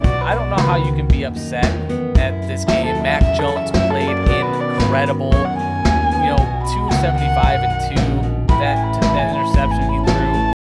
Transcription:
<<
  \new Staff \with { instrumentName = "Erhu" } { \time 4/4 \key b \mixolydian \tempo 4 = 114 \tuplet 3/2 { d''8 b'8 d''8 } b'8 r2 r8 | r4 \tuplet 3/2 { e''8 a'8 e''8 e''8 a'8 e''8 e''8 a'8 d''8 } | \tuplet 3/2 { d''8 b'8 d''8 } b'8 r8 cis''16 fis''16 gis''4.~ | gis''8 b''8 fis''8 fis''2 r8 |
\tuplet 3/2 { b''8 gis''8 b''8 b''8 gis''8 b''8 b''8 gis''8 b''8 } a''4 | }
  \new Staff \with { instrumentName = "Steel-string acoustic guitar" } { \clef bass \time 4/4 \key b \mixolydian << { fis'2~ fis'8 dis'4 b8 | e'2~ e'8 cis'4 ais8 | <dis b cis' fis'>2~ <dis b cis' fis'>8 cis'4 b8 | fis'2~ fis'8 dis'4. |
<e a cis' e'>2~ <e a cis' e'>8 cis'4 a8 | } \\ { b,4 dis4 fis,4 dis4 | fis,4 fis4 cis4 fis4 | b,4 dis4 fis,4 dis4 | b,4 dis4 fis,4 cis8 b,8 |
a,4 e4 e,4 e4 | } >> }
  \new Staff \with { instrumentName = "Upright bass" } { \clef bass \time 4/4 \key b \mixolydian b,,4 cis,4 dis,4 e,4 | fis,4 dis,4 e,4 fis,4 | b,4 gis,4 fis,4 dis,4 | b,,4 cis,4 b,,4 ais,,4 |
a,,4 a,,8 r8 gis,,4 a,,4 | }
  \new DrumStaff \with { instrumentName = "Drums" } \drummode { \time 4/4 <hh bd>8 hh8 <hh sn>8 hh8 <hh bd>8 hh8 <hh sn>8 hh8 | <hh bd>8 hh8 <hh sn>8 hh8 <hh bd>8 hh8 <hh sn>8 hh8 | <hh bd>8 hh8 <hh sn>8 hh8 <hh bd>8 hh8 <hh sn>8 hh8 | <hh bd>8 hh8 <hh sn>8 hh8 <hh bd>8 hh8 <hh sn>8 hh8 |
<hh bd>8 hh8 <hh sn>8 hh8 <hh bd>8 hh8 <hh sn>8 hh8 | }
>>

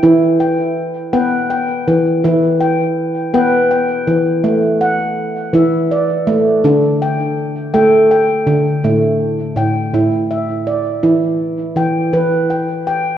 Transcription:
<<
  \new Staff \with { instrumentName = "Handpan" } { \time 6/8 \key e \minor \tempo 4. = 55 << { g''8 g''4 g''8 g''4~ | g''8 g''4 g''8 g''4~ | g''8 fis''4 e''8 d''4~ | d''8 g''4 g''8 g''4~ |
g''8 r8 g''4 e''8 d''8~ | d''8 r8 g''4 g''8 g''8 | } \\ { e'4 r8 b'4 r8 | e'4 r8 b'4 r8 | r4. e'4 r8 | d'4 r8 a'4 r8 |
a4 r8 e'4 r8 | e'4 r8 b'4 r8 | } >> }
  \new Staff \with { instrumentName = "Handpan" } { \clef bass \time 6/8 \key e \minor e4. b4 e8 | e4. b4 e8 | a4. e4 a8 | d4. a4 d8 |
a,4 a,8 a,8 r4 | e4 e8 e8 r4 | }
>>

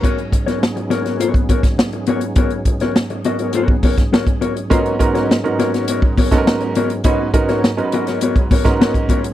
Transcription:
<<
  \new Staff \with { instrumentName = "Clean electric guitar" } { \time 4/4 \key gis \minor \tempo 4 = 103 <b fis' ais' cis''>16 r8 <b fis' ais' cis''>16 r8 <b fis' ais' cis''>16 <b fis' ais' cis''>16 <b fis' ais' cis''>16 r16 <b fis' ais' cis''>16 r8. <b fis' ais' cis''>16 r16 | <b fis' ais' cis''>16 r8 <b fis' ais' cis''>16 r8 <b fis' ais' dis''>16 <b fis' ais' cis''>16 <b fis' ais' cis''>16 r16 <b fis' ais' cis''>16 r16 <b fis' ais' cis''>16 r16 <b fis' ais' cis''>16 r16 | <b fis' ais' cis''>16 r8 <b fis' ais' cis''>16 r8 <b fis' ais' cis''>16 <b fis' ais' cis''>16 <b fis' ais' cis''>16 r16 <b fis' ais' cis''>16 r8. <b fis' ais' cis''>16 r16 | <b fis' ais' cis''>16 r8 <b fis' ais' cis''>16 r8 <b fis' ais' dis''>16 <b fis' ais' cis''>16 <b fis' ais' cis''>16 r16 <b fis' ais' cis''>16 r16 <b fis' ais' cis''>16 r16 <b fis' ais' cis''>16 r16 | }
  \new Staff \with { instrumentName = "Upright piano" } { \time 4/4 \key gis \minor r1 | r1 | <gis, b cis' dis' fis' ais'>8 <gis, b cis' dis' fis' ais'>8 r16 <gis, b cis' dis' fis' ais'>4~ <gis, b cis' dis' fis' ais'>16 r16 <gis, b cis' dis' fis' a' ais'>4 r16 | <gis, b cis' dis' fis' b'>8 <gis, b cis' dis' fis' ais'>8 r16 <gis, b cis' dis' fis' ais' b'>4~ <gis, b cis' dis' fis' ais' b'>16 r16 <gis, b cis' dis' fis' ais'>4 r16 | }
  \new Staff \with { instrumentName = "Tonewheel organ" } { \time 4/4 \key gis \minor <gis, fis b cis' dis' gis'>1~ | <gis, fis b cis' dis' gis'>1~ | <gis, fis b cis' dis' gis'>1~ | <gis, fis b cis' dis' gis'>1 | }
  \new DrumStaff \with { instrumentName = "Drums" } \drummode { \time 4/4 <hh bd>16 hh16 <hh bd>16 <hh sn>16 sn16 hh16 <hh sn>16 <hh sn>16 hh16 <hh bd>16 <hh bd>16 <hh bd sn>16 sn16 hh16 hh16 hh16 | <hh bd>16 hh16 <hh bd>16 <hh sn>16 sn16 hh16 hh16 hh16 hh16 bd16 <hho bd>16 <hh bd sn>16 sn16 <hh bd>16 hh16 hh16 | <hh bd>16 hh16 <hh bd>16 <hh sn>16 sn16 hh16 <hh sn>16 <hh sn>16 hh16 bd16 <hho bd>16 <hh bd sn>16 sn16 hh16 hh16 hh16 | <hh bd>8 <hh bd>16 <hh sn>16 sn16 hh16 hh16 <hh sn>16 hh16 <hh bd>16 <hho bd>16 <hh bd sn>16 sn16 <hh bd>16 <hh bd>16 hh16 | }
>>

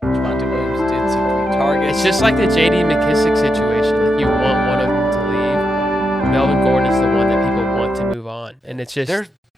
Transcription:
<<
  \new Staff \with { instrumentName = "Flute" } { \time 3/4 \key c \major \tempo 4 = 89 e''4 a''4 g''4 | f''2~ f''8 r8 | g''4 b''4 a''4 | g''2~ g''8 r8 | }
  \new Staff \with { instrumentName = "Oboe" } { \time 3/4 \key c \major c''2 c''4 | d''2. | d''4 d''2 | c''2. | }
  \new Staff \with { instrumentName = "Clarinet" } { \time 3/4 \key c \major e'2 e'4 | d'2. | d'4 d'2 | e'2. | }
  \new Staff \with { instrumentName = "Grand piano" } { \time 3/4 \key c \major \tuplet 3/2 { c,8 g8 c''8 e'8 g8 c''8 g8 c''8 g8 } | \tuplet 3/2 { c,8 a8 d''8 d'8 a8 d''8 a8 d''8 a8 } | \tuplet 3/2 { b,,8 g8 d''8 d'8 g8 d''8 g8 d''8 g8 } | \tuplet 3/2 { c,8 g8 c''8 e'8 g8 c''8 g8 c''8 g8 } | }
  \new Staff \with { instrumentName = "Bassoon" } { \clef bass \time 3/4 \key c \major g2 g4 | a2. | g4 g2 | g2. | }
>>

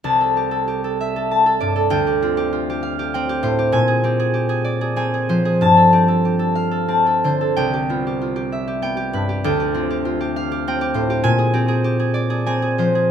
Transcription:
<<
  \new Staff \with { instrumentName = "Harp" } { \time 6/8 \key c \mixolydian \tempo 4. = 64 << { a''2. | g''2. | aes''2. | a''2. |
g''2. | g''2. | aes''2. | } \\ { r16 a'16 g'16 a'16 g'16 a'16 e''16 a'16 a''16 a'16 d''16 a'16~ | a'16 g'16 f'16 g'16 f'16 g'16 f''16 g'16 g''16 g'16 c''16 g'16 | r16 aes'16 g'16 aes'16 g'16 aes'16 d''16 aes'16 aes''16 aes'16 c''16 aes'16 | r16 a'16 g'16 a'16 g'16 a'16 f''16 a'16 a''16 a'16 c''16 a'16 |
r16 g'16 f'16 g'16 f'16 g'16 e''16 g'16 g''16 g'16 b'16 g'16~ | g'16 g'16 f'16 g'16 f'16 g'16 f''16 g'16 g''16 g'16 c''16 g'16 | r16 aes'16 g'16 aes'16 g'16 aes'16 d''16 aes'16 aes''16 aes'16 c''16 aes'16 | } >> }
  \new Staff \with { instrumentName = "Harp" } { \clef bass \time 6/8 \key c \mixolydian c,2~ c,8 g,8 | d,8 c'4. c'8 a,8 | bes,8 c'4. c'8 f8 | g,8 c'4. c'8 d8 |
c,8 b4. b8 g,8 | d,8 c'4. c'8 a,8 | bes,8 c'4. c'8 f8 | }
>>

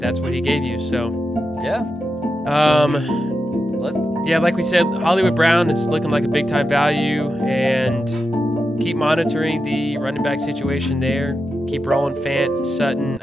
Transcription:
<<
  \new Staff \with { instrumentName = "Felt piano" } { \time 6/8 \key f \major \tempo 4. = 46 c''16 f'16 a''16 c''16 f'16 c''16 f''16 a''16 f''16 c''16 a''16 f''16 | c''16 e'16 bes''16 c''16 e'16 c''16 e''16 bes''16 e''16 c''16 bes''16 e''16 | d''16 f'16 g''16 d''16 f'16 d''16 f''16 g''16 f''16 d''16 g''16 f''16 | d''16 f'16 a''16 d''16 f'16 d''16 f''16 a''16 f''16 d''16 a''16 f''16 |
r4. d''8 c''4 | }
  \new Staff \with { instrumentName = "Felt piano" } { \time 6/8 \key f \major f,8 <a c'>8 <a c'>8 <a c'>8 <a c'>8 <a c'>8 | c8 <g bes>8 <g bes>8 <g bes>8 <g bes>8 <g bes>8 | bes,8 <g bes>8 <g bes>8 <g bes>8 <g bes>8 <g bes>8 | bes,8 <a d'>8 <a d'>8 <a d'>8 <a d'>8 <a d'>8 |
f,16 c16 a16 c'16 f'16 a'16 f'16 a'16 f'16 c'16 a16 c16 | }
>>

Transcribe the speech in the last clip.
that's what he gave you. So, yeah, um, Let- yeah, like we said, Hollywood Brown is looking like a big time value, and keep monitoring the running back situation there. Keep rolling Fant, Sutton.